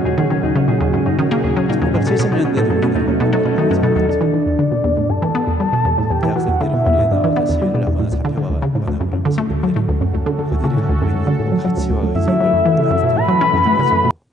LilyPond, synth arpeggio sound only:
\new Staff \with { instrumentName = "Synth arpeggio sound" } { \clef bass \time 4/4 \key b \major \tempo 4 = 119 dis,16 dis16 dis16 dis,16 cis16 ais,16 dis,16 gis,16 fis,16 dis16 ais16 dis,16 fis16 ais,16 dis,16 gis,16 | b,16 b,16 b,16 b,16 a,16 fis,16 b,16 dis,16 dis,16 b,16 fis16 b,16 dis16 fis,16 b,16 dis,16 | \key e \dorian e,16 e16 e16 e,16 d16 b,16 e,16 a,16 g,16 e16 b16 e,16 g16 b,16 e,16 a,16 | e,16 e16 e16 e,16 d16 b,16 e,16 a,16 g,16 e16 b16 e,16 g16 b,16 e,16 a,16 |
d,16 d16 d16 d,16 cis16 a,16 d,16 fis,16 fis,16 d16 a16 d,16 fis16 a,16 d,16 fis,16 | d,16 d16 d16 d,16 cis16 a,16 d,16 fis,16 fis,16 d16 a,16 fis16 fis16 d,16 d,16 d,16 | fis,16 fis16 fis16 fis,16 e16 cis16 fis,16 b,16 a,16 fis16 cis'16 fis,16 a16 cis16 fis,16 b,16 | }